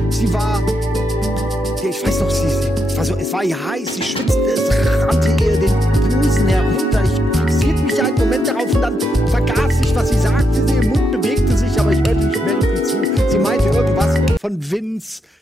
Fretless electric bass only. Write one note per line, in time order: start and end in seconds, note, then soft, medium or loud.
0.00 1.76 A1 medium
2.06 3.17 F#1 medium
4.70 5.03 G#1 medium
5.11 5.58 D#2 loud
5.66 6.69 G#1 loud
6.92 7.25 G#1 medium
7.34 7.81 D#2 loud
9.15 9.47 A1 medium
9.56 10.03 E1 loud
10.12 10.86 A1 loud
11.37 11.70 F#1 medium
11.78 12.25 C#2 loud
13.59 13.92 G#1 loud
14.00 14.37 D#2 loud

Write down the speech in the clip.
Sie war. Ich weiß noch, sie, sie, es war so, es war ihr heiß, sie schwitzte, es rannte ihr den Busen herunter. Ich fixierte mich einen Moment darauf und dann vergaß ich, was sie sagte. Sie, ihr Mund bewegte sich, aber ich hörte nicht mehr richtig zu. Sie meinte irgendwas von Vince,